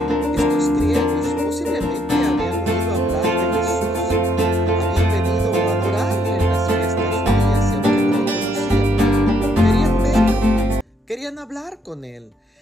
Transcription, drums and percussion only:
0.22 shaker medium
0.37 shaker medium
0.50 shaker medium
0.65 shaker soft
0.80 shaker soft
0.94 shaker medium
1.08 shaker soft
1.23 shaker soft
1.38 shaker medium
1.52 shaker medium
1.66 shaker medium
1.81 shaker soft
1.95 shaker soft
2.10 shaker medium
2.23 shaker medium
2.52 shaker soft
2.67 shaker medium
2.80 shaker medium
2.95 shaker soft
3.09 shaker soft
3.23 shaker medium
3.38 shaker soft
3.52 shaker soft
3.67 shaker soft
3.81 shaker medium
3.95 shaker medium
4.10 shaker soft
4.24 shaker soft
4.39 shaker medium
4.53 shaker medium
4.82 shaker soft
4.96 shaker medium
5.10 shaker soft
5.24 shaker soft
5.39 shaker soft
5.53 shaker medium
5.67 shaker soft
5.83 shaker soft
5.97 shaker medium
6.11 shaker medium
6.25 shaker medium
6.40 shaker soft
6.54 shaker soft
6.69 shaker medium
6.82 shaker medium
7.12 shaker soft
7.26 shaker medium
7.40 shaker medium
7.54 shaker soft
7.70 shaker soft
7.83 shaker medium
7.98 shaker soft
8.13 shaker soft
8.28 shaker medium
8.41 shaker medium
8.55 shaker medium
8.70 shaker soft
8.84 shaker soft
8.99 shaker medium
9.13 shaker medium
9.42 shaker medium
9.57 shaker medium
9.70 shaker medium
9.85 shaker soft
10.00 shaker soft
10.14 shaker medium
10.28 shaker soft
10.43 shaker soft
10.58 shaker soft
10.71 shaker medium

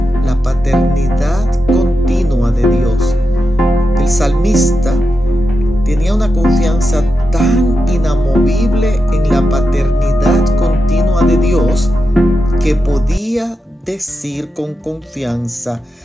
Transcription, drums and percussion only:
0.25 open hi-hat medium
0.73 open hi-hat medium
1.21 open hi-hat medium
1.68 open hi-hat medium
2.16 open hi-hat medium
2.64 open hi-hat medium
3.11 open hi-hat medium
3.59 open hi-hat medium
4.06 open hi-hat medium
4.54 open hi-hat medium
5.02 open hi-hat medium
5.49 open hi-hat medium
5.97 open hi-hat medium
6.44 open hi-hat medium
6.92 open hi-hat medium
7.40 open hi-hat medium
7.87 open hi-hat medium
8.35 open hi-hat medium
8.83 open hi-hat medium
9.30 open hi-hat medium
9.78 open hi-hat medium
10.25 open hi-hat medium
10.73 open hi-hat medium
11.21 open hi-hat medium
11.68 open hi-hat medium
12.16 open hi-hat medium
12.63 open hi-hat medium
13.11 open hi-hat medium

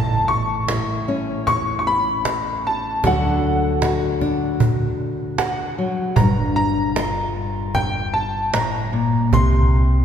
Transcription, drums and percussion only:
0.49 cajon slap soft
0.68 cajon slap medium
1.09 cajon slap soft
1.47 cajon bass medium
1.47 cajon slap soft
2.25 cajon slap medium
3.04 cajon bass medium
3.04 cajon slap soft
3.63 cajon slap soft
3.82 cajon slap medium
4.02 cajon slap soft
4.21 cajon bass medium
4.21 cajon slap soft
4.60 cajon bass medium
5.38 cajon slap medium
5.78 cajon slap soft
6.16 cajon bass medium
6.76 cajon slap soft
6.96 cajon slap medium
7.36 cajon slap soft
7.75 cajon bass medium
7.75 cajon slap soft
8.54 cajon slap medium
9.33 cajon bass medium
9.91 cajon slap soft

